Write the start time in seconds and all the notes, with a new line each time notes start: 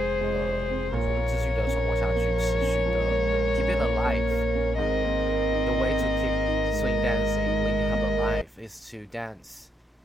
Already playing: F1 C3 G#3 C4 G#4 C5
0.21 G#3
0.45 C5
0.69 C4
0.92 A#1 A#2 A#4 C#5
1.17 A#3
1.41 A#4
1.67 C#4
1.90 F3
2.15 A#3
2.38 A#4
2.61 C#4
2.85 F3 G#3
3.10 A#3
3.33 A#4
3.57 C#4
3.82 A#3
4.06 A#3
4.31 A#4
4.55 C#4
4.78 G#1 G#2 C4 A#4 D#5
5.04 A#3
5.28 A#4
5.52 D#4
6.00 A#3
6.24 A#4
6.48 D#4
6.72 D#3 G#3
6.96 A#3
7.21 A#4
7.46 D#4
7.93 A#3
8.17 A#4